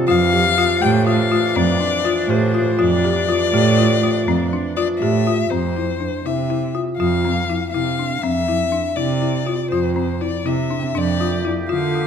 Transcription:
Already playing: F3
0.07 F2 E3 D4 F4 F5
0.33 G4
0.58 F4
0.81 A2 G4 G5
1.07 F4 F5
1.32 F4
1.56 F2 C4 D5
1.80 D4
2.05 F4
2.28 A2 G4 C5
2.54 F4
2.79 F2 F4 D5
3.04 G4
3.29 F4
3.53 A2 G4
3.78 F4
4.03 F4
4.27 F2 C4
4.53 D4
4.76 F4 D5
4.99 A2 G4 E5
5.27 F4
5.50 F2 C4 C5
5.77 E4
6.00 D4
6.24 C3 E4 E5
6.50 E4
6.75 F4
6.97 F2 F4 F5
7.25 C4
7.50 E4
7.71 C3 E4 F5
7.99 D4
8.22 F2 C4 E5
8.48 E4
8.72 D4
8.96 C3 E4 D5
9.22 E4
9.46 F4
9.71 F2 F4 C5
9.96 C4 C5
10.21 E4 D5
10.45 C3 E4 E5
10.71 D4
10.95 F2 A3 A#3 D4 G4 D5
11.20 F4
11.45 E4
11.69 D3 F4 F5
11.95 F4

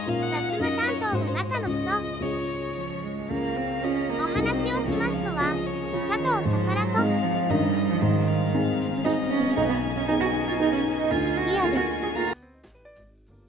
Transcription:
Already playing: G#2 D#4 F#4 C5 D#5
0.06 A#2 C#4 F4 A#4 F5
0.22 F#5
0.49 F5
0.59 F#2 D#4 F#4 A#4 D#5
0.88 C#5
1.12 G#2 D#4 F#4 G#4 C5
1.27 C5
1.54 D#5
1.65 C#2 C#4 F4 G#4 D#5
2.20 C#2 C#4 F4 G#4 C#5
2.76 F3
3.04 G#3
3.30 C#2 A#3 F5
3.56 C4
3.83 C#4 F4 G#4 D#5
4.09 A#3
4.35 C2 G#3 D#4 F#4 G#4
4.48 C4
4.75 A#3
4.87 C#2 F3 C#5
5.13 F5
5.39 C#4 F4 G#4 D#5
5.66 C#5
5.93 C#3 C#4 F4 G#4
6.19 D#3
6.44 G#2 F3 C5
6.71 F#3
6.97 G#3 C4 D#4 G#4 F5
7.23 F3
7.49 G2 D#3 C#4 D#4 A#4 D#5
7.63 G3
7.90 F3
8.02 G#2 D#3 C5
8.28 F5
8.54 C4 D#4 G#4
9.04 C4 D#4 G#4 D#5
9.30 C#4
9.56 B1 D#4 G#5
9.69 B3
9.95 C#4
10.07 B3 D#4 G#4
10.20 F#4
10.47 F4
10.59 B3 D#4 G#4
10.72 C#4
10.99 D#4
11.11 D2 F4 G#5
11.37 F#4
11.63 A#3 F4 G#4
11.75 F#4
12.02 G#4
12.15 A#3 F4 G#4 A#5

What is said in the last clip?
雑務担当が中の人。お話をしますのは、佐藤ささらと、鈴木つづみと、いやです。